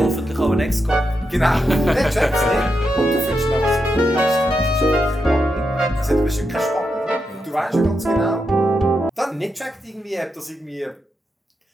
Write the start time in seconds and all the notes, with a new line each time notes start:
0.04 D2
0.38 A3 C#4 E4 F#4
0.47 F#2
0.57 C#2
0.68 A1
0.89 A4 C#5 D5 F#5
1.21 F1
1.34 E1
1.67 G#3 C#4 D4 F#4
1.99 G#1
2.32 G#4 A#4 C#5 D5 F#5
2.52 F#1 G#4
2.64 A1
2.85 C#5
2.96 A#1 B3 C#4 E4 G#4
3.29 E1 A4
3.62 G#4 A4 C#5 E5 G#5
3.84 G#4
3.95 D#2 C#4 F4 F#4 A#4
4.14 A#4 C#5 D#5 F#5
4.47 G1 D#5
4.59 G#1
4.81 C4 D#4 F#4 A#4
4.92 G#4 C5 D#5 F5
5.25 C#2 C4 D#4 F4 G#4 C5 C#5 D#5 F5
5.56 C2
5.77 C5 C#5 D#5 F5
5.89 G#1
6.10 C4 D#4 F4 G#4
6.42 A#1
6.55 C4 A4 A#4 D5 E5
7.07 C4 A4 A#4 D5 E5
7.73 F2 A3 C4 E4 G4
7.84 F2
8.04 G3 A3 C4 E4, muted upright bass stroke
8.16 A2
8.48 G2 E3 A3 C4 G4
8.79 F2 E3 A3 C4 G4
9.00 G3 A#3 D4 E4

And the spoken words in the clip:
er hoffentlich auch ein Ex-Cop. Genau, der checkt es nicht. Und du findest dann einfach so, aber irgendwie ist es, also es ist einfach ein bisschen langweilig. Es hat, du hast ja keine Spannung, nichts. Ja. Und du weißt ja ganz genau, dann nicht checkt irgendwie, ob das irgendwie, äh,